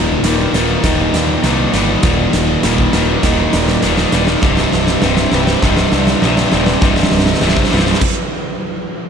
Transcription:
0.00 0.15 D#1 medium
0.00 0.23 D#2 loud
0.00 1.14 D#2 medium
0.00 0.23 A#2 medium
0.00 0.24 D#3 loud
0.00 0.24 D5 medium
0.23 0.45 D#1 medium
0.23 0.53 D#2 medium
0.23 0.53 A#2 medium
0.23 0.54 D#3 medium
0.23 1.14 G3 medium
0.23 0.84 A#4 medium
0.23 snare medium
0.23 closed hi-hat medium
0.53 0.75 D#1 medium
0.53 0.82 D#2 medium
0.53 0.83 A#2 medium
0.53 0.83 D#3 medium
0.53 2.04 A#3 medium
0.53 snare medium
0.53 closed hi-hat medium
0.83 1.05 D#1 medium
0.83 1.42 D#2 medium
0.83 1.43 A#2 medium
0.83 2.34 D#3 medium
0.83 1.43 D#3 medium
0.83 1.14 D#5 medium
0.83 kick medium
0.83 snare medium
0.83 closed hi-hat medium
1.13 1.35 D#2 medium
1.13 1.73 G3 medium
1.13 1.73 D5 medium
1.13 snare medium
1.13 closed hi-hat medium
1.43 1.65 C2 medium
1.43 1.72 D#2 medium
1.43 1.73 A#2 medium
1.43 1.73 D#3 medium
1.43 2.93 D4 medium
1.43 snare medium
1.43 closed hi-hat medium
1.73 1.95 G1 medium
1.73 2.02 D#2 medium
1.73 2.03 A#2 medium
1.73 2.03 D#3 medium
1.73 2.63 G3 medium
1.73 2.03 D5 medium
1.73 snare medium
1.73 closed hi-hat medium
2.03 2.25 D#1 medium
2.03 3.53 D#2 medium
2.03 2.62 D#2 medium
2.03 2.63 A#2 loud
2.03 2.63 D#3 medium
2.03 2.64 D5 medium
2.03 kick loud
2.03 snare medium
2.03 closed hi-hat loud
2.33 2.55 D#1 medium
2.33 snare medium
2.33 closed hi-hat medium
2.63 2.85 D#1 medium
2.63 2.92 D#2 medium
2.63 2.93 A#2 medium
2.63 2.93 D#3 medium
2.63 3.53 G3 medium
2.63 3.24 A#4 medium
2.63 snare medium
2.63 closed hi-hat medium
2.78 kick medium
2.93 3.15 D#1 medium
2.93 3.22 D#2 medium
2.93 3.23 A#2 medium
2.93 3.23 D#3 medium
2.93 4.43 A#3 medium
2.93 snare medium
2.93 closed hi-hat medium
3.23 3.45 D#1 medium
3.23 3.82 D#2 medium
3.23 3.82 A#2 medium
3.23 4.43 D#3 medium
3.23 3.83 D#3 medium
3.23 3.54 D#5 medium
3.23 kick medium
3.23 snare medium
3.23 closed hi-hat medium
3.53 3.75 D#1 medium
3.53 4.13 G3 medium
3.53 4.12 D5 medium
3.53 snare medium
3.53 closed hi-hat medium
3.68 snare medium
3.83 4.05 D#1 medium
3.83 4.11 D#2 medium
3.83 4.12 A#2 medium
3.83 4.13 D#3 medium
3.83 4.43 D4 medium
3.83 snare medium
3.83 closed hi-hat medium
3.97 snare medium
4.12 4.34 D#1 medium
4.12 4.41 D#2 medium
4.12 4.41 A#2 medium
4.12 4.42 D#3 loud
4.12 5.32 G3 medium
4.12 4.43 D5 medium
4.12 snare medium
4.12 closed hi-hat medium
4.27 snare medium
4.42 4.64 C1 medium
4.42 5.03 C2 medium
4.42 5.93 C2 medium
4.42 5.03 G2 loud
4.42 5.04 C3 loud
4.42 5.03 D#5 medium
4.42 kick loud
4.42 snare medium
4.57 snare medium
4.72 4.94 C1 medium
4.72 snare medium
4.87 snare medium
5.02 5.24 C1 medium
5.02 5.32 C2 medium
5.02 5.32 G2 medium
5.02 5.91 C3 medium
5.02 5.33 C3 loud
5.02 5.63 C5 medium
5.02 snare loud
5.17 snare loud
5.31 5.54 C1 medium
5.31 5.61 C2 medium
5.31 5.62 G2 medium
5.31 5.62 C3 loud
5.31 6.82 G3 medium
5.31 snare loud
5.47 snare loud
5.62 5.84 C1 medium
5.62 6.21 C2 medium
5.62 7.11 G2 medium
5.62 6.21 G2 medium
5.62 6.22 C3 medium
5.62 kick medium
5.62 snare medium
5.77 snare loud
5.92 6.14 C2 medium
5.92 6.50 C3 medium
5.92 6.51 D5 medium
5.92 snare loud
6.07 snare loud
6.22 6.44 A#1 medium
6.22 6.50 C2 medium
6.22 6.51 G2 medium
6.22 6.52 C3 medium
6.22 7.71 D#4 medium
6.22 snare medium
6.37 snare loud
6.51 6.73 D#1 medium
6.51 6.81 C2 medium
6.51 6.81 G2 loud
6.51 7.40 C3 medium
6.51 6.82 C3 medium
6.51 6.82 D5 medium
6.51 snare loud
6.66 snare loud
6.81 7.04 C1 medium
6.81 8.01 C2 medium
6.81 7.40 C2 loud
6.81 7.41 G2 medium
6.81 7.42 C3 loud
6.81 kick loud
6.81 snare medium
6.96 snare loud
7.03 snare loud
7.11 7.33 C1 medium
7.11 snare medium
7.19 snare loud
7.26 snare loud
7.34 snare loud
7.41 7.63 C1 medium
7.41 7.70 C2 medium
7.41 7.70 G2 medium
7.41 8.01 C3 medium
7.41 7.71 C3 medium
7.41 8.01 C5 medium
7.41 snare loud
7.49 snare loud
7.57 kick medium
7.57 snare loud
7.64 snare loud
7.71 7.93 C1 medium
7.71 7.99 C2 medium
7.71 7.99 G2 medium
7.71 8.00 C3 loud
7.71 8.01 G3 medium
7.71 snare loud
7.79 snare loud
7.86 snare loud
7.94 snare loud
8.01 kick loud
8.01 crash medium

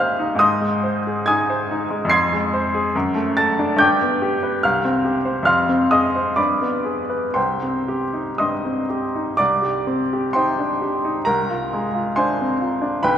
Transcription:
0.00 0.35 D#2 medium
0.00 0.43 G3 soft
0.00 0.44 G4 soft
0.00 0.43 C5 soft
0.00 0.13 D#5 soft
0.00 0.38 F5 medium
0.00 0.44 G5 medium
0.00 0.44 G#5 medium
0.00 0.39 D#6 medium
0.00 0.40 F6 medium
0.00 0.44 G6 medium
0.00 0.43 G#6 medium
0.19 0.41 D#4 soft
0.35 2.06 G#2 medium
0.35 1.26 D#6 medium
0.40 1.25 D#5 medium
0.40 1.25 C6 medium
0.60 0.98 G#3 soft
0.84 1.20 C5 medium
1.07 1.42 G#4 soft
1.26 1.63 D#4 soft
1.26 2.07 G#5 medium
1.26 2.07 D#6 medium
1.26 2.09 G#6 medium
1.50 1.83 C5 medium
1.71 2.04 D#4 medium
1.90 2.12 G#3 soft
2.05 2.88 F2 medium
2.10 3.32 C6 medium
2.10 3.32 G#6 medium
2.10 3.35 C7 medium
2.32 2.65 G#3 soft
2.54 2.86 C5 medium
2.74 2.95 G#4 medium
2.96 3.78 F#2 medium
3.15 3.50 A3 medium
3.37 3.72 A4 soft
3.37 3.77 A5 medium
3.37 3.80 A6 medium
3.59 3.80 D4 soft
3.76 4.59 G2 medium
3.76 4.60 D6 medium
3.76 4.63 G6 medium
3.80 4.60 G5 medium
4.02 4.35 B3 soft
4.22 4.55 G4 medium
4.43 4.64 B4 soft
4.63 5.45 C2 medium
4.63 5.03 F5 medium
4.63 5.05 F6 medium
4.85 5.18 C4 medium
5.04 5.38 G4 soft
5.25 5.47 C5 medium
5.43 6.32 F2 medium
5.43 5.88 F5 medium
5.43 5.90 F6 medium
5.47 5.88 C6 medium
5.69 6.05 C4 soft
5.91 6.28 G#4 soft
5.91 6.35 D#5 medium
5.91 6.37 D#6 medium
6.16 6.38 C5 soft
6.36 7.33 G2 medium
6.36 7.32 D5 soft
6.36 7.32 B5 medium
6.36 7.35 D6 medium
6.62 7.01 B3 soft
6.85 7.25 G#4 soft
7.10 7.36 B4 soft
7.34 9.34 C2 soft
7.34 8.85 C5 soft
7.34 8.85 G5 soft
7.34 8.38 C6 medium
7.62 8.03 C4 soft
7.88 8.29 G4 soft
8.13 8.54 D#4 soft
8.38 8.80 G2 soft
8.38 9.35 D#5 medium
8.38 9.35 C6 soft
8.38 9.39 D#6 medium
8.65 9.05 C4 soft
8.90 9.29 G4 soft
9.15 9.39 D#4 soft
9.37 11.23 C2 medium
9.37 10.30 D5 medium
9.37 10.33 D6 medium
9.62 10.01 G4 soft
9.87 10.25 C4 soft
10.13 10.50 G4 soft
10.33 10.72 D#4 soft
10.33 11.23 C5 medium
10.33 11.23 G5 medium
10.33 11.26 C6 medium
10.59 10.82 D4 soft
10.82 11.18 G4 soft
11.05 11.27 D#4 soft
11.25 12.99 C2 medium
11.25 12.12 A#4 medium
11.25 12.15 A#5 medium
11.50 11.85 F4 soft
11.73 12.08 G#3 soft
11.94 12.29 F4 soft
12.16 12.52 D4 soft
12.16 13.00 C5 medium
12.16 13.00 G#5 medium
12.16 13.03 C6 medium
12.41 12.61 C4 soft
12.61 12.95 F4 soft
12.82 13.03 D4 soft
13.03 13.17 B1 medium
13.03 13.17 B4 medium
13.03 13.17 G5 medium
13.03 13.17 B5 medium

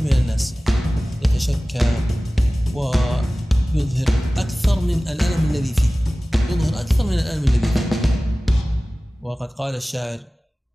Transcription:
0.11 kick loud
0.11 closed hi-hat loud
0.11 low conga medium
0.28 closed hi-hat medium
0.40 closed hi-hat medium
0.40 muted conga soft
0.40 high conga medium
0.56 closed hi-hat medium
0.67 kick loud
0.67 snare loud
0.67 clap medium
0.67 muted conga soft
0.84 closed hi-hat medium
0.84 high conga medium
0.97 open hi-hat medium
0.97 muted conga soft
0.97 low conga medium
1.12 closed hi-hat medium
1.25 kick loud
1.25 closed hi-hat medium
1.25 muted conga soft
1.41 closed hi-hat soft
1.53 closed hi-hat medium
1.53 high conga medium
1.69 closed hi-hat soft
1.81 kick loud
1.81 snare loud
1.81 clap loud
1.81 muted conga soft
1.97 closed hi-hat medium
1.97 high conga medium
2.09 closed hi-hat medium
2.09 low conga medium
2.25 closed hi-hat medium
2.38 kick loud
2.38 closed hi-hat loud
2.38 muted conga soft
2.38 low conga medium
2.54 closed hi-hat medium
2.66 closed hi-hat medium
2.66 muted conga soft
2.66 high conga medium
2.82 closed hi-hat medium
2.94 kick loud
2.94 snare loud
2.94 clap loud
2.94 muted conga soft
3.11 closed hi-hat medium
3.11 high conga medium
3.23 open hi-hat medium
3.23 low conga medium
3.39 closed hi-hat medium
3.51 kick loud
3.51 closed hi-hat medium
3.51 muted conga soft
3.67 closed hi-hat soft
3.79 closed hi-hat medium
3.79 muted conga soft
3.79 high conga medium
3.95 closed hi-hat soft
4.07 kick loud
4.07 snare loud
4.07 clap loud
4.23 closed hi-hat medium
4.23 high conga medium
4.36 closed hi-hat medium
4.36 muted conga soft
4.36 low conga medium
4.52 closed hi-hat medium
4.64 kick loud
4.64 closed hi-hat loud
4.64 muted conga soft
4.64 low conga medium
4.80 closed hi-hat soft
4.93 closed hi-hat medium
4.93 muted conga soft
4.93 high conga medium
5.09 closed hi-hat medium
5.20 kick loud
5.20 snare loud
5.20 clap loud
5.20 muted conga soft
5.37 closed hi-hat medium
5.37 high conga medium
5.50 open hi-hat medium
5.50 low conga medium
5.65 closed hi-hat medium
5.77 kick loud
5.77 closed hi-hat medium
5.77 muted conga soft
5.94 closed hi-hat medium
6.06 closed hi-hat medium
6.06 muted conga soft
6.06 high conga medium
6.22 closed hi-hat soft
6.33 kick loud
6.33 snare loud
6.33 clap loud
6.33 muted conga soft
6.50 closed hi-hat medium
6.50 high conga medium
6.62 closed hi-hat medium
6.62 muted conga soft
6.62 low conga medium
6.78 closed hi-hat soft
6.91 kick loud
6.91 closed hi-hat loud
6.91 muted conga soft
6.91 low conga medium
7.07 closed hi-hat medium
7.19 closed hi-hat medium
7.19 muted conga soft
7.19 high conga medium
7.35 closed hi-hat medium
7.46 kick loud
7.46 snare medium
7.46 muted conga soft
7.63 snare medium
7.63 high conga medium
7.76 snare loud
7.76 low conga medium
7.91 snare loud
8.03 kick loud
8.03 snare medium
8.03 high conga medium
8.48 kick loud
8.48 crash medium
8.48 high conga medium

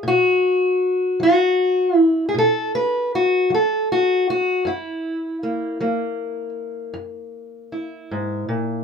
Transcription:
0.03 0.73 B2 medium
0.08 1.21 F#4 medium
1.20 1.89 F#3 medium
1.20 1.96 F#4 medium
1.96 2.28 E4 medium
2.29 2.35 G#4 medium
2.34 3.03 B2 medium
2.38 2.75 A4 loud
2.75 3.12 B4 medium
3.15 3.51 F#4 medium
3.50 4.19 F#3 medium
3.54 3.90 A4 medium
3.92 4.28 F#4 medium
4.30 4.66 F#4 medium
4.65 5.34 F#2 medium
4.65 6.96 E4 medium
5.43 5.80 A#3 soft
5.80 6.49 F#3 medium
5.80 8.84 A#3 soft
6.94 7.63 F#2 medium
7.72 8.84 E4 soft
8.11 8.48 G#2 medium
8.49 8.84 A#2 medium

